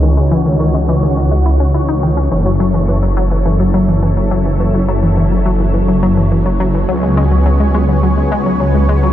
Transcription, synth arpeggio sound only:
\new Staff \with { instrumentName = "Synth arpeggio sound" } { \clef bass \time 4/4 \key fis \dorian \tempo 4 = 105 dis16 gis16 e16 dis16 dis16 gis16 e16 dis16 dis16 gis16 e'16 cis'16 e'16 dis'16 dis16 cis'16 | e16 fis16 fis16 e16 e16 fis16 fis16 e16 e16 fis16 fis16 e16 e16 fis16 fis16 e16 | e16 fis16 fis16 e16 e16 fis16 fis16 e16 e16 fis16 fis16 e16 e16 fis16 fis16 e16 | fis16 gis16 gis16 fis16 fis16 gis16 gis16 fis16 fis16 gis16 gis16 fis16 fis16 gis16 gis16 fis16 | }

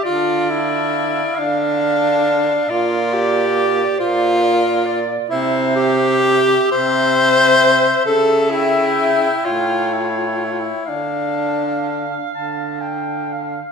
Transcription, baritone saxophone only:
\new Staff \with { instrumentName = "Baritone saxophone" } { \clef bass \time 6/8 \key d \minor \tempo 4. = 44 d4. d4. | bes,4. bes,4. | c4. c4. | cis4. a,4. |
d4. d4. | }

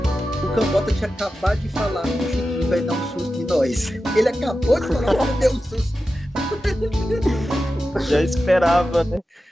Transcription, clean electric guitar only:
\new Staff \with { instrumentName = "Clean electric guitar" } { \time 4/4 \key e \mixolydian \tempo 4 = 104 r4 <d' fis' a' d''>8 r4. <d' fis' a' d''>8 r8 | r4 <b e' gis' b'>8 r4. <b e' gis' b'>8 r8 | r4 <b e' gis' b'>8 r4. <b e' gis' b'>8 r8 | r4 <a e' g' cis''>8 r4. <a e' g' cis''>8 r8 | }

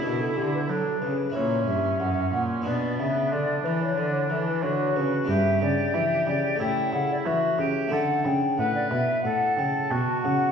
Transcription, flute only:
\new Staff \with { instrumentName = "Flute" } { \time 4/4 \key b \minor \tempo 4 = 91 fis'16 a'16 g'16 b'16 a'8 b'8 cis''8 e''8 fis''8. r16 | d''8 e''8 d''8 b'16 cis''16 d''16 cis''16 a'16 b'16 cis''8 b'8 | \key d \major e''8 d''8 e''8 d''8 g''8 fis''16 d''16 e''4 | fis''8 g''8 fis''16 d''16 e''8 fis''8 g''8 a''8 fis''8 | }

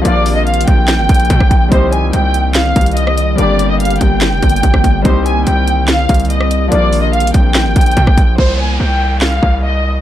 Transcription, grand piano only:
\new Staff \with { instrumentName = "Grand piano" } { \time 4/4 \key c \minor \tempo 4 = 144 <f bes d' f'>1 | <g c' ees' g'>1 | <g bes d' g'>1 | <g c' ees' g'>1 |
<f bes d' f'>1 | r1 | }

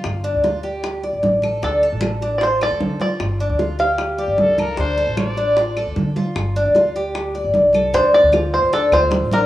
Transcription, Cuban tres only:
\new Staff \with { instrumentName = "Cuban tres" } { \time 4/4 \key d \minor \tempo 4 = 152 f'8 d'8 f'8 g'4 d''4 a'8 | d'8 a'4 d'8 f'8 a'4 f'8~ | f'8 d'8 f'8 g'4 d''4 a'8 | d'8 a'4 d'8 f'8 a'4 f'8~ |
f'8 d'8 f'8 g'4 d''4 a'8 | d'4 f'4 d'8 f'4 d'8 | }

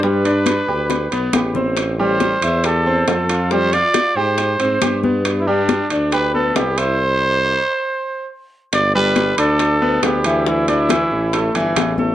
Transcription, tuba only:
\new Staff \with { instrumentName = "Tuba" } { \clef bass \time 4/4 \key g \mixolydian \tempo 4 = 138 g,4. d,4 b,,8 a,,4~ | a,,4. e,4. f,4~ | f,4 r8 aes,4 aes,8 g,4~ | g,4. d,4. c,4~ |
c,4. r2 r8 | g,,4. d,4. d,4~ | d,4. a,,4 g,,8 a,,4 | }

